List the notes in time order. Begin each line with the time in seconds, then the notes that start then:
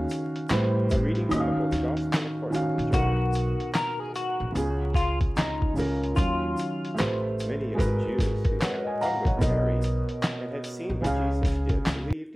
Already playing: D#3 C#4 F#4 F5
0.09 closed hi-hat, shaker
0.36 closed hi-hat
0.49 A1 A2 G3 B4, snare, clap, closed hi-hat, shaker
0.54 C5
0.90 kick, closed hi-hat, shaker
1.15 closed hi-hat
1.29 D#2 D#3 C#4 F#4, closed hi-hat, high woodblock, shaker
1.34 D#5
1.40 F5
1.56 muted upright bass stroke
1.72 D#2, snare, closed hi-hat, shaker
1.97 closed hi-hat
2.13 snare, clap, closed hi-hat, shaker
2.51 D#3 C#4 F#4, shaker
2.55 F5, closed hi-hat
2.78 A#1, closed hi-hat
2.90 B1 B2 B3 D#4 F#4, kick, closed hi-hat, shaker
2.95 A#4
3.33 closed hi-hat, shaker
3.60 closed hi-hat
3.74 A#4, snare, clap, closed hi-hat, shaker
4.00 G#4
4.15 F#4, closed hi-hat, shaker
4.40 A#1
4.52 C#2 C#3 B3 F4, closed hi-hat, shaker
4.57 C#4 G#4
4.94 F4, kick, snare, closed hi-hat, shaker
5.21 kick, closed hi-hat
5.36 C#2 D#4, snare, clap, closed hi-hat, shaker
5.62 kick
5.74 C#2 C#3 C#4 F4, shaker
5.78 A#4, open hi-hat
6.03 closed hi-hat
6.15 D#2 D#3 C#4 F4, kick, closed hi-hat, shaker
6.20 F#3
6.57 closed hi-hat, shaker
6.85 closed hi-hat
6.95 A3 G4 B4, shaker
6.99 A1 C5, snare, clap, closed hi-hat
7.39 closed hi-hat, shaker
7.74 G#3 F#4 A#4
7.78 G#1 B4, kick, closed hi-hat, shaker
8.06 muted upright bass stroke
8.19 G#1 G#4, kick, snare, closed hi-hat, shaker
8.45 A#4, kick, closed hi-hat
8.60 B4 C#5 F#5, snare, clap, closed hi-hat, shaker
8.84 D#5 G#5
9.01 F5 F#5 A#5, open hi-hat, shaker
9.25 A#1 C#5 D#5 F#5, kick, closed hi-hat
9.37 B2 B3 A#4, shaker
9.41 B1 D#5, kick, closed hi-hat
9.82 closed hi-hat, shaker
10.09 closed hi-hat
10.22 snare, clap, closed hi-hat, shaker
10.64 closed hi-hat, shaker
10.89 A#1
11.02 C#2 C#3 C#4 G#4, closed hi-hat, shaker
11.06 F5
11.43 kick, snare, closed hi-hat, shaker
11.69 kick, closed hi-hat
11.86 C#2, snare, clap, closed hi-hat, shaker